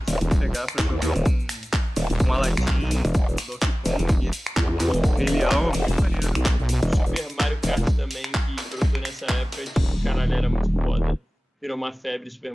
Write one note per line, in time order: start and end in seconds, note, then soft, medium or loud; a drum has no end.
0.07 0.19 D#1 loud
0.07 open hi-hat loud
0.07 ride medium
0.07 tambourine medium
0.07 shaker loud
0.21 0.53 D#1 loud
0.21 closed hi-hat soft
0.21 closed hi-hat medium
0.21 shaker soft
0.31 kick loud
0.31 closed hi-hat medium
0.31 tambourine medium
0.31 shaker medium
0.54 open hi-hat loud
0.54 ride medium
0.54 tambourine medium
0.54 shaker loud
0.68 finger snap medium
0.68 closed hi-hat medium
0.68 shaker soft
0.78 1.00 D#2 loud
0.78 kick loud
0.78 snare loud
0.78 clap loud
0.78 closed hi-hat soft
0.78 tambourine medium
0.78 shaker medium
1.01 1.13 D#2 medium
1.01 clap soft
1.01 open hi-hat loud
1.01 ride medium
1.01 tambourine medium
1.01 shaker loud
1.16 1.24 D#1 loud
1.16 closed hi-hat medium
1.16 shaker soft
1.25 kick loud
1.25 closed hi-hat medium
1.25 tambourine medium
1.25 shaker medium
1.40 shaker soft
1.49 finger snap medium
1.49 open hi-hat loud
1.49 ride medium
1.49 tambourine medium
1.49 shaker loud
1.63 closed hi-hat medium
1.63 shaker soft
1.73 kick loud
1.73 snare loud
1.73 clap loud
1.73 open hi-hat medium
1.73 tambourine medium
1.73 shaker medium
1.96 2.08 D#1 medium
1.96 open hi-hat loud
1.96 open hi-hat medium
1.96 ride medium
1.96 shaker loud
2.10 2.19 D#1 medium
2.10 closed hi-hat medium
2.10 shaker soft
2.19 2.55 E1 medium
2.19 kick loud
2.19 closed hi-hat medium
2.19 tambourine medium
2.19 shaker soft
2.34 closed hi-hat soft
2.43 open hi-hat loud
2.43 ride medium
2.43 tambourine medium
2.43 shaker loud
2.57 2.79 B1 loud
2.57 finger snap medium
2.57 closed hi-hat medium
2.57 shaker soft
2.67 kick loud
2.67 snare loud
2.67 clap loud
2.67 closed hi-hat soft
2.67 tambourine medium
2.67 shaker medium
2.81 3.03 B1 loud
2.81 closed hi-hat soft
2.91 open hi-hat loud
2.91 ride medium
2.91 tambourine medium
2.91 shaker loud
3.05 3.37 E1 loud
3.05 closed hi-hat medium
3.05 shaker soft
3.14 kick loud
3.14 closed hi-hat medium
3.14 tambourine medium
3.14 shaker medium
3.29 shaker soft
3.37 finger snap medium
3.37 open hi-hat loud
3.37 ride medium
3.37 tambourine medium
3.37 shaker loud
3.52 closed hi-hat medium
3.52 shaker soft
3.61 kick loud
3.61 snare loud
3.61 clap loud
3.61 closed hi-hat medium
3.61 tambourine medium
3.61 shaker medium
3.85 3.97 E1 loud
3.85 open hi-hat loud
3.85 ride medium
3.85 tambourine medium
3.85 shaker medium
3.99 4.31 E1 loud
3.99 closed hi-hat medium
3.99 closed hi-hat soft
3.99 shaker soft
4.09 kick loud
4.09 closed hi-hat medium
4.09 tambourine medium
4.09 shaker medium
4.33 open hi-hat medium
4.33 ride medium
4.33 tambourine medium
4.33 shaker medium
4.46 finger snap medium
4.46 closed hi-hat medium
4.46 shaker soft
4.56 4.78 E2 loud
4.56 kick loud
4.56 snare loud
4.56 clap loud
4.56 closed hi-hat medium
4.56 tambourine medium
4.56 shaker soft
4.79 4.91 E2 loud
4.79 clap soft
4.79 open hi-hat loud
4.79 ride medium
4.79 tambourine medium
4.79 shaker loud
4.94 5.26 E1 loud
4.94 closed hi-hat medium
4.94 shaker soft
5.04 kick loud
5.04 closed hi-hat medium
5.04 tambourine medium
5.04 shaker medium
5.17 shaker soft
5.27 5.73 E1 loud
5.27 finger snap medium
5.27 open hi-hat loud
5.27 ride medium
5.27 tambourine medium
5.27 shaker medium
5.40 closed hi-hat medium
5.40 shaker soft
5.51 kick loud
5.51 snare loud
5.51 clap loud
5.51 open hi-hat medium
5.51 tambourine medium
5.51 shaker soft
5.73 5.86 E1 loud
5.73 open hi-hat loud
5.73 open hi-hat medium
5.73 ride medium
5.73 shaker medium
5.88 5.97 E1 loud
5.88 closed hi-hat medium
5.88 shaker soft
5.98 6.33 E1 medium
5.98 kick loud
5.98 closed hi-hat medium
5.98 tambourine medium
5.98 shaker medium
6.12 closed hi-hat soft
6.22 open hi-hat medium
6.22 ride medium
6.22 tambourine medium
6.22 shaker medium
6.35 6.57 B1 loud
6.35 finger snap medium
6.35 closed hi-hat medium
6.35 shaker soft
6.45 kick loud
6.45 snare loud
6.45 clap loud
6.45 closed hi-hat medium
6.45 tambourine medium
6.45 shaker medium
6.59 6.80 B1 loud
6.59 closed hi-hat soft
6.69 open hi-hat loud
6.69 ride medium
6.69 tambourine medium
6.69 shaker loud
6.83 7.15 E1 loud
6.83 closed hi-hat medium
6.83 shaker soft
6.93 kick loud
6.93 closed hi-hat medium
6.93 tambourine medium
6.93 shaker soft
7.06 shaker soft
7.16 finger snap medium
7.16 open hi-hat loud
7.16 ride medium
7.16 tambourine medium
7.16 shaker medium
7.30 closed hi-hat medium
7.30 shaker soft
7.39 kick loud
7.39 snare loud
7.39 clap loud
7.39 closed hi-hat medium
7.39 tambourine medium
7.39 shaker medium
7.63 7.75 E1 loud
7.63 snare loud
7.63 open hi-hat loud
7.63 ride medium
7.63 tambourine medium
7.63 shaker medium
7.77 7.86 E1 loud
7.77 closed hi-hat medium
7.77 closed hi-hat soft
7.77 shaker soft
7.87 kick loud
7.87 closed hi-hat medium
7.87 tambourine medium
8.11 open hi-hat loud
8.11 ride medium
8.11 tambourine medium
8.24 finger snap medium
8.24 closed hi-hat medium
8.34 kick loud
8.34 snare loud
8.34 clap loud
8.34 closed hi-hat medium
8.34 tambourine medium
8.57 snare loud
8.57 clap soft
8.57 open hi-hat loud
8.57 ride medium
8.57 tambourine medium
8.64 snare medium
8.64 tambourine medium
8.71 snare loud
8.71 closed hi-hat medium
8.71 tambourine medium
8.77 snare medium
8.77 tambourine medium
8.81 kick loud
8.81 snare loud
8.81 closed hi-hat medium
8.81 tambourine medium
8.95 finger snap medium
9.05 finger snap medium
9.05 open hi-hat loud
9.05 ride medium
9.05 tambourine medium
9.19 closed hi-hat medium
9.28 kick loud
9.28 snare loud
9.28 clap loud
9.28 open hi-hat medium
9.28 tambourine medium
9.52 snare loud
9.52 open hi-hat loud
9.52 ride medium
9.52 tambourine medium
9.66 snare loud
9.66 closed hi-hat medium
9.66 tambourine medium
9.76 11.14 D#1 medium
9.76 kick loud
9.76 crash medium